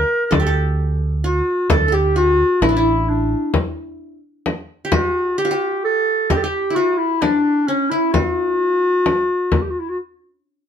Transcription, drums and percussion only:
0.32 frame drum medium
1.70 frame drum medium
2.62 frame drum medium
3.54 frame drum medium
4.46 frame drum medium
4.92 frame drum medium
6.30 frame drum medium
7.22 frame drum medium
8.14 frame drum medium
9.06 frame drum medium
9.52 frame drum medium

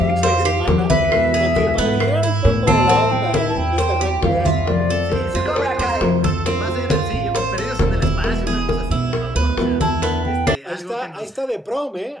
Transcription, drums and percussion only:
0.01 high conga soft
0.23 high bongo medium
0.23 high conga soft
0.46 high conga soft
0.46 claves medium
0.68 high bongo medium
0.68 low bongo medium
0.68 high conga medium
0.90 high conga medium
1.12 high bongo medium
1.12 high conga soft
1.12 claves medium
1.34 high bongo soft
1.34 high conga soft
1.56 high bongo medium
1.56 high conga medium
1.79 high conga soft
2.00 high bongo medium
2.00 high conga soft
2.00 claves medium
2.23 high bongo soft
2.23 high conga soft
2.45 high bongo medium
2.45 high conga soft
2.67 low bongo medium
2.67 high conga medium
2.67 claves medium
2.89 high bongo medium
2.89 high conga soft
3.12 high conga soft
3.34 high bongo medium
3.34 high conga medium
3.56 high conga soft
3.78 high bongo medium
3.78 high conga soft
4.01 high conga soft
4.22 high bongo medium
4.22 low bongo medium
4.22 high conga medium
4.45 high conga medium
4.67 high bongo medium
4.67 high conga soft
4.89 high bongo soft
4.89 high conga soft
5.12 high bongo medium
5.12 high conga soft
5.35 high conga soft
5.56 high bongo medium
5.56 high conga soft
5.79 high bongo soft
5.79 high conga soft
6.01 high bongo medium
6.01 low bongo medium
6.01 high conga soft
6.24 high bongo soft
6.24 high conga medium
6.46 high bongo medium
6.46 high conga soft
6.68 high conga soft
6.90 high bongo medium
6.90 high conga medium
7.13 high conga soft
7.35 high bongo medium
7.35 high conga soft
7.57 high conga soft
7.79 high bongo medium
7.79 low bongo medium
7.79 high conga medium
8.02 high conga medium
8.24 high bongo medium
8.24 high conga soft
8.46 high bongo soft
8.46 high conga soft
8.69 high bongo medium
8.69 high conga medium
8.92 high conga soft
9.13 high bongo medium
9.13 high conga soft
9.35 high bongo soft
9.35 high conga soft
9.57 high bongo medium
9.57 low bongo medium
9.57 high conga soft
9.80 high bongo soft
9.80 high conga medium
10.02 high bongo medium
10.02 high conga soft
10.25 high conga soft
10.47 high bongo medium
10.47 high conga medium
10.47 claves medium

